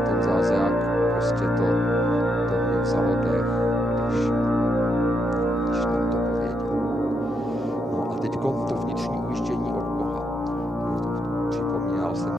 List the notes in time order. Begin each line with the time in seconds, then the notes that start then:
Already playing: A#1 A#2 A#3 D4 A#4 C5 A5
6.70 A#1 A#2 D4, tam-tam
7.61 A#4
8.40 C5